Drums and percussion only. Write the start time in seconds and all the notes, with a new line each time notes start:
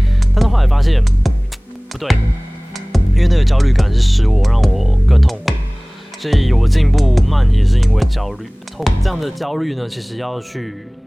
0.22 closed hi-hat
0.41 kick, closed hi-hat
1.07 closed hi-hat
1.26 kick, closed hi-hat
1.91 closed hi-hat
2.10 finger snap, kick, closed hi-hat
2.76 closed hi-hat
2.95 kick, closed hi-hat
3.60 closed hi-hat
3.79 kick, closed hi-hat
4.45 closed hi-hat
4.64 kick, closed hi-hat
5.29 closed hi-hat
5.48 finger snap, kick, closed hi-hat
6.14 closed hi-hat
6.33 kick, closed hi-hat
6.98 closed hi-hat
7.17 kick, closed hi-hat
7.83 closed hi-hat
8.02 kick, closed hi-hat
8.68 closed hi-hat
8.87 finger snap, kick, closed hi-hat